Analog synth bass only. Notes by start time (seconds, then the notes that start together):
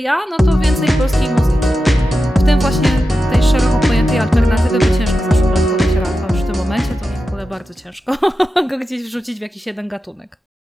0.39 B1
0.64 B1
0.88 B1
1.13 F#1
1.38 B1
1.62 B1
1.87 B1
2.11 B1
2.36 F#1
2.60 F#1
2.85 F#1
3.10 F#1
3.34 F#1
3.59 F#1
3.83 F#1
4.08 F#2
4.33 D#2
4.57 D#2
4.82 D#2
5.06 D#1
5.31 D#2
5.55 D#2
5.80 D#2
6.05 D#2
6.29 C#2
6.54 C#2
6.78 C#2
7.03 C#2
7.28 C#2
7.52 C#2
7.77 C#2
8.01 G#1